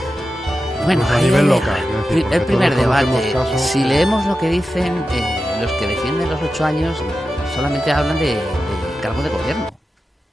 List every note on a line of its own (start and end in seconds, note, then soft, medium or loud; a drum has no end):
0.00 0.20 A4 medium
0.00 0.15 C5 medium
0.05 0.17 E3 soft
0.05 0.17 A3 soft
0.05 0.17 E4 medium
0.05 0.18 C5 medium
0.05 bodhran medium
0.16 0.35 C3 medium
0.16 0.35 E3 medium
0.16 0.35 A3 medium
0.16 0.34 E4 loud
0.16 0.45 A4 medium
0.16 bodhran medium
0.20 0.49 A4 medium
0.20 0.53 A4 medium
0.35 0.47 E3 soft
0.35 0.48 A3 medium
0.35 0.48 E4 medium
0.43 0.64 A2 medium
0.43 0.72 F#5 loud
0.43 bodhran loud
0.47 0.64 D3 medium
0.47 0.65 A3 medium
0.47 0.64 G4 loud
0.47 0.75 F#5 medium
0.52 0.79 F#5 medium
0.63 0.75 D3 soft
0.63 0.76 A3 soft
0.63 0.76 G4 medium
0.63 bodhran medium
0.72 0.93 A2 medium
0.72 1.02 E5 loud
0.72 bodhran medium
0.76 0.93 D3 medium
0.76 0.93 A3 medium
0.76 0.92 G4 medium
0.76 1.10 E5 medium
0.76 1.04 E5 medium
0.92 1.05 D3 soft
0.92 1.06 A3 medium
0.92 1.05 G4 soft
0.92 bodhran medium
1.01 1.31 D5 loud
1.01 bodhran medium
1.06 1.22 A2 medium
1.06 1.22 D3 medium
1.06 1.22 A3 medium
1.06 1.21 G4 medium
1.06 1.22 D5 medium
1.06 1.24 D5 medium
1.22 1.34 D3 soft
1.22 1.35 A3 medium
1.22 1.34 G4 soft
1.22 1.35 D5 medium
1.22 1.39 D5 medium
1.22 bodhran medium
1.31 1.51 A2 medium
1.31 1.51 D3 medium
1.31 1.53 C5 medium
1.31 1.54 C5 medium
1.31 bodhran medium
1.36 1.51 A3 loud
1.36 1.50 G4 medium
1.36 1.60 C5 medium
1.50 1.64 D3 soft
1.50 1.64 A3 medium
1.50 1.63 G4 medium
1.50 1.60 B4 medium
1.50 bodhran medium
1.57 1.90 A4 loud
1.57 1.63 B4 medium
1.57 1.66 B4 medium
1.57 1.59 C5 medium
1.63 1.80 G2 medium
1.63 1.80 E3 medium
1.63 1.80 C4 medium
1.63 1.79 G4 medium
1.63 1.79 A4 medium
1.63 1.91 A4 medium
1.63 bodhran medium
1.80 1.91 E3 soft
1.80 1.92 C4 medium
1.80 1.92 G4 medium
1.80 1.91 B4 medium
1.80 bodhran medium
1.86 2.15 C5 loud
1.86 bodhran medium
1.91 2.09 G2 medium
1.91 2.09 E3 medium
1.91 2.09 C4 medium
1.91 2.08 G4 medium
1.91 2.15 C5 medium
1.91 2.16 C5 medium
1.91 bodhran medium
2.09 2.21 E3 soft
2.09 2.21 C4 soft
2.09 2.21 G4 medium
2.09 2.18 B4 medium
2.09 bodhran medium
2.13 2.22 B4 medium
2.13 2.20 B4 medium
2.18 2.38 G2 soft
2.18 2.38 E3 medium
2.18 2.35 A4 medium
2.18 2.36 A4 loud
2.18 2.36 A4 medium
2.18 bodhran medium
2.23 2.38 C4 medium
2.23 2.37 G4 medium
2.35 2.50 G4 medium
2.35 2.48 C5 medium
2.35 2.49 C5 medium
2.35 2.54 C5 medium
2.35 bodhran medium
2.40 2.50 E3 soft
2.40 2.50 C4 soft
2.48 2.66 G2 medium
2.48 2.67 E3 medium
2.48 2.66 C4 medium
2.48 2.75 A4 medium
2.48 2.78 A4 medium
2.48 bodhran medium
2.52 2.65 G4 loud
2.52 2.83 A4 medium
2.66 2.76 E3 soft
2.66 2.78 C4 medium
2.66 2.77 G4 medium
2.66 bodhran medium
2.76 2.94 G2 medium
2.76 2.94 E3 medium
2.76 2.95 B3 medium
2.76 2.94 G4 medium
2.76 2.90 E5 loud
2.76 2.94 E5 medium
2.76 bodhran medium
2.82 3.01 E5 medium
2.92 3.06 B3 soft
2.92 3.07 G4 medium
2.92 2.97 C5 medium
2.92 3.06 D5 loud
2.92 3.08 D5 loud
2.92 bodhran medium
2.96 3.05 E3 soft
2.96 3.11 D5 medium
3.06 3.23 G2 medium
3.06 3.23 E3 medium
3.06 3.23 B3 medium
3.06 3.22 G4 medium
3.06 3.22 E5 loud
3.06 3.22 E5 medium
3.06 3.24 E5 medium
3.06 bodhran medium
3.22 3.35 E3 soft
3.22 3.35 B3 medium
3.22 3.36 G4 medium
3.22 3.33 F#5 medium
3.22 3.35 F#5 medium
3.22 3.39 F#5 medium
3.22 bodhran medium
3.34 3.52 G2 medium
3.34 3.52 E3 medium
3.34 3.52 B3 medium
3.34 3.51 G4 medium
3.34 3.49 E5 loud
3.34 3.51 E5 medium
3.34 3.56 E5 medium
3.34 bodhran medium
3.50 3.63 E3 soft
3.50 3.64 B3 soft
3.50 3.64 G4 soft
3.50 3.62 F#5 medium
3.50 3.60 F#5 loud
3.50 bodhran medium
3.54 3.67 F#5 medium
3.60 3.78 G5 medium
3.60 3.80 G5 medium
3.60 3.63 A5 medium
3.64 3.81 G2 medium
3.64 3.81 E3 medium
3.64 3.80 B3 medium
3.64 3.79 G4 loud
3.64 3.81 G5 medium
3.64 bodhran medium
3.79 3.93 E3 medium
3.79 3.93 B3 soft
3.79 3.93 G4 medium
3.79 3.92 G5 loud
3.79 3.92 G5 medium
3.79 3.94 G5 medium
3.79 bodhran medium
3.91 4.10 A2 medium
3.91 4.10 D3 medium
3.91 4.09 A3 medium
3.91 4.08 F#4 medium
3.91 4.21 A5 loud
3.91 4.22 A5 loud
3.91 4.20 A5 medium
3.95 bodhran medium
4.09 4.22 D3 soft
4.09 4.22 A3 soft
4.09 4.22 F#4 medium
4.09 bodhran medium
4.23 4.39 A2 medium
4.23 4.39 D3 medium
4.23 4.39 A3 medium
4.23 4.39 F#4 medium
4.23 bodhran medium
4.39 4.51 D3 soft
4.39 4.52 A3 medium
4.39 4.52 F#4 medium
4.39 bodhran medium
4.51 4.68 A2 medium
4.51 4.68 D3 medium
4.51 4.68 A3 medium
4.51 4.66 F#4 medium
4.51 bodhran medium
4.67 4.80 D3 medium
4.67 4.80 A3 medium
4.67 4.80 F#4 medium
4.67 bodhran medium
4.80 4.97 A2 loud
4.80 4.97 D3 medium
4.80 4.95 A3 loud
4.80 4.95 F#4 loud
4.80 bodhran loud
4.96 5.08 D3 soft
4.96 5.09 A3 medium
4.96 5.08 F#4 medium
4.96 bodhran medium
5.08 5.25 G2 medium
5.08 5.25 E3 medium
5.08 5.25 C4 medium
5.08 5.24 G4 medium
5.08 5.35 F#5 loud
5.08 5.39 F#5 loud
5.08 bodhran loud
5.25 5.37 E3 soft
5.25 5.38 C4 medium
5.25 5.38 G4 medium
5.25 bodhran medium
5.37 5.54 G2 medium
5.37 5.55 E3 medium
5.37 5.54 C4 medium
5.37 5.53 G4 medium
5.37 5.64 E5 medium
5.37 5.66 E5 loud
5.37 5.70 E5 medium
5.37 bodhran medium
5.54 5.66 E3 soft
5.54 5.67 C4 soft
5.54 5.66 G4 medium
5.54 bodhran medium
5.66 5.83 G2 medium
5.66 5.83 E3 medium
5.66 5.83 C4 medium
5.66 5.82 G4 medium
5.66 5.99 D5 loud
5.66 5.80 D5 medium
5.66 5.98 D5 medium
5.66 bodhran medium
5.81 5.95 E3 soft
5.81 5.95 C4 medium
5.81 5.95 G4 medium
5.81 5.93 D5 medium
5.81 bodhran medium
5.95 6.12 G2 medium
5.95 6.12 E3 loud
5.95 6.12 C4 medium
5.95 6.11 G4 loud
5.95 6.16 C5 medium
5.95 6.20 C5 medium
5.95 6.20 C5 loud
5.95 bodhran medium
6.12 6.25 E3 soft
6.12 6.25 C4 medium
6.12 6.24 G4 medium
6.12 bodhran medium
6.16 6.22 B4 medium
6.16 6.25 B4 medium
6.16 6.27 B4 medium
6.23 6.41 A2 medium
6.23 6.41 D3 medium
6.23 6.41 A3 medium
6.23 6.40 F#4 medium
6.23 6.39 A4 medium
6.23 6.50 A4 medium
6.23 6.41 A4 medium
6.23 bodhran medium
6.40 6.52 D3 soft
6.40 6.53 A3 soft
6.40 6.53 F#4 soft
6.40 6.51 B4 medium
6.40 6.56 B4 medium
6.40 bodhran medium
6.47 bodhran medium
6.51 6.69 A2 medium
6.51 6.69 D3 medium
6.51 6.69 A3 medium
6.51 6.68 F#4 medium
6.51 6.71 C5 loud
6.51 6.68 C5 medium
6.51 6.74 C5 medium
6.51 6.53 D5 soft
6.51 bodhran medium
6.68 6.80 D3 medium
6.68 6.81 A3 soft
6.68 6.81 F#4 medium
6.68 6.81 B4 medium
6.68 6.85 B4 medium
6.68 bodhran medium
6.72 6.85 B4 medium
6.81 6.98 A2 medium
6.81 6.98 D3 medium
6.81 6.97 A3 medium
6.81 6.96 F#4 medium
6.81 6.98 A4 medium
6.81 7.01 A4 loud
6.81 7.00 A4 medium
6.81 bodhran medium
6.97 7.08 D3 soft
6.97 7.08 A3 medium
6.97 7.08 F#4 medium
6.97 7.14 B4 medium
6.97 7.11 B4 medium
6.97 bodhran medium
7.09 7.26 A2 medium
7.09 7.26 D3 medium
7.09 7.26 A3 loud
7.09 7.24 F#4 medium
7.09 7.26 C5 medium
7.09 7.28 C5 medium
7.09 bodhran loud
7.13 7.29 C5 medium
7.25 7.37 D3 soft
7.25 7.37 A3 medium
7.25 7.37 F#4 medium
7.25 7.39 D5 medium
7.25 bodhran medium
7.37 7.54 A2 medium
7.37 7.55 D3 medium
7.37 7.54 A3 medium
7.37 7.53 F#4 medium
7.37 7.55 F#5 medium
7.37 bodhran medium
7.41 7.67 F#5 loud
7.41 7.71 F#5 medium
7.54 7.66 D3 soft
7.54 7.66 A3 medium
7.54 7.67 F#4 medium
7.54 7.69 F#5 medium
7.54 bodhran medium
7.66 7.84 A2 medium
7.66 7.82 D3 medium
7.66 7.81 A3 medium
7.66 7.81 F#4 medium
7.66 8.00 E5 loud
7.66 bodhran medium
7.70 7.98 E5 medium
7.70 7.96 E5 medium
7.82 7.94 D3 soft
7.82 7.95 A3 medium
7.82 7.95 F#4 medium
7.82 bodhran medium
7.95 8.12 A2 medium
7.95 8.12 D3 medium
7.95 8.12 A3 medium
7.95 8.11 F#4 medium
7.95 8.12 D5 medium
7.95 8.14 D5 loud
7.95 bodhran loud
8.12 8.23 D3 soft
8.12 8.23 A3 soft
8.12 8.23 F#4 soft
8.12 8.27 D5 medium
8.12 8.26 D5 medium
8.12 8.31 D5 medium
8.12 bodhran medium
8.23 8.41 A2 medium
8.23 8.41 D3 loud
8.23 8.40 A3 loud
8.23 8.40 F#4 loud
8.23 8.47 C5 medium
8.23 bodhran loud
8.29 8.51 C5 medium
8.41 8.54 D3 soft
8.41 8.54 A3 medium
8.41 8.54 F#4 medium
8.41 bodhran medium
8.46 8.56 B4 medium
8.46 8.54 B4 medium
8.46 8.56 B4 medium
8.53 8.71 C3 medium
8.53 8.71 E3 medium
8.53 8.70 A3 medium
8.53 8.68 E4 medium
8.53 8.81 A4 medium
8.53 8.85 A4 medium
8.53 8.84 A4 medium
8.53 bodhran loud
8.70 8.81 E3 soft
8.70 8.82 A3 medium
8.70 8.82 E4 medium
8.70 bodhran medium
8.82 8.99 C3 medium
8.82 8.98 E3 medium
8.82 8.98 A3 medium
8.82 8.97 E4 medium
8.82 9.05 C5 loud
8.82 9.04 C5 medium
8.82 9.08 C5 medium
8.82 bodhran medium
8.98 9.10 E3 soft
8.98 9.11 A3 soft
8.98 9.11 E4 medium
8.98 bodhran medium
9.05 9.12 B4 medium
9.05 9.11 B4 medium
9.05 9.08 C5 medium
9.10 9.28 C3 medium
9.10 9.27 E3 soft
9.10 9.27 A3 medium
9.10 9.25 E4 medium
9.10 9.30 A4 medium
9.10 9.30 A4 loud
9.10 9.28 A4 medium
9.10 bodhran medium
9.27 9.37 E3 soft
9.27 9.38 A3 medium
9.27 9.38 E4 medium
9.27 9.43 C5 medium
9.27 9.40 C5 medium
9.27 bodhran medium
9.38 9.56 C3 medium
9.38 9.55 E3 medium
9.38 9.55 A3 loud
9.38 9.54 E4 loud
9.38 9.59 A4 medium
9.38 9.68 A4 medium
9.38 9.69 A4 medium
9.38 bodhran loud
9.55 9.67 E3 soft
9.55 9.67 A3 soft
9.55 9.68 E4 medium
9.55 9.69 E5 medium
9.55 bodhran medium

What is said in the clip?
Bueno, a nivel local. el primer debate. si leemos lo que dicen eh, los que defienden los ocho años, solamente hablan de, cargo de gobierno.